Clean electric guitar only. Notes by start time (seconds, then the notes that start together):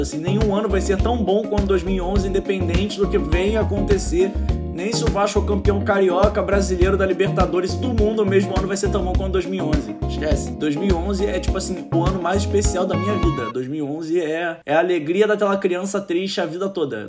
0.12 C#4
0.28 muted clean electric guitar stroke
0.57 D#4
0.70 muted clean electric guitar stroke
0.86 C#4
1.15 B3
1.29 muted clean electric guitar stroke
1.44 C#4
1.87 B3
2.16 A#3
2.45 C#4
2.60 muted clean electric guitar stroke
2.90 D#4
3.04 muted clean electric guitar stroke
3.19 C#4
3.48 A#3
3.62 muted clean electric guitar stroke
3.77 C#4
4.20 A#3
4.49 A#3
4.78 C#4
4.94 muted clean electric guitar stroke
5.23 D#4
5.36 muted clean electric guitar stroke
5.52 C#4
5.81 A#3
5.95 muted clean electric guitar stroke
6.10 C#4
6.53 A#3
6.82 A#3
7.11 C#4
7.26 muted clean electric guitar stroke
7.55 D#4
7.69 muted clean electric guitar stroke
7.84 C#4
8.14 A#3
8.27 muted clean electric guitar stroke
8.43 C#4
8.85 B3
9.15 B3
9.45 C#4
9.60 muted clean electric guitar stroke
9.89 D#4
10.03 muted clean electric guitar stroke
10.18 C#4
10.47 B3
10.61 muted clean electric guitar stroke
10.76 C#4
11.19 B3
11.48 B3
11.77 C#4
11.93 muted clean electric guitar stroke
12.22 D#4
12.36 muted clean electric guitar stroke
12.51 C#4
12.80 A#3
12.93 muted clean electric guitar stroke
13.09 B3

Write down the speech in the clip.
assim. Nenhum ano vai ser tão bom quanto 2011, independente do que venha acontecer. Nem se o Vasco é campeão carioca, brasileiro da Libertadores do mundo, o mesmo ano vai ser tão bom quanto 2011. Esquece. 2011 é, tipo assim, o ano mais especial da minha vida. 2011 é, é a alegria daquela criança triste a vida toda.